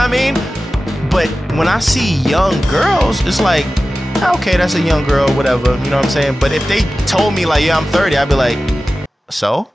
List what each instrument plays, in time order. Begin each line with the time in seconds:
0.00 fingered electric bass A1
0.17 snare, ride
0.35 fingered electric bass G1, snare, ride
0.55 fingered electric bass A1, snare, ride
0.74 fingered electric bass G1, kick, high tom
0.87 snare
1.12 kick, snare
1.24 snare
1.31 fingered electric bass G1
1.50 mid tom
1.63 snare
1.88 fingered electric bass G1, kick, mid tom
2.00 mid tom
2.25 fingered electric bass E2, snare
2.38 kick
2.44 fingered electric bass D2
2.51 snare
2.63 fingered electric bass C2, kick, crash
2.82 ride
3.01 fingered electric bass C2, kick, ride
3.20 fingered electric bass C2, kick, ride
3.39 snare, ride
3.58 snare, ride
3.76 fingered electric bass C2, kick, snare, ride
3.95 ride
4.15 fingered electric bass B1, snare, ride
4.34 fingered electric bass C2, snare, ride
4.52 fingered electric bass G2, kick, ride
4.72 snare, ride
4.90 kick, snare, ride
5.09 fingered electric bass C2, kick, snare, ride
5.27 snare, ride
5.46 snare, ride
5.65 fingered electric bass C2, kick, ride
5.85 snare, ride
6.03 snare, ride
6.22 ride
6.41 fingered electric bass G1, kick, crash
6.61 snare, ride
6.80 fingered electric bass G1, kick, ride
6.99 fingered electric bass G1, kick, snare, ride
7.18 snare, ride
7.36 ride
7.55 fingered electric bass G1, kick, ride
7.74 snare, ride
7.93 fingered electric bass F#1, snare, ride
8.12 fingered electric bass G1, snare, ride
8.31 fingered electric bass D2, kick, ride
8.50 ride
8.68 kick, ride
8.88 fingered electric bass G1, kick, ride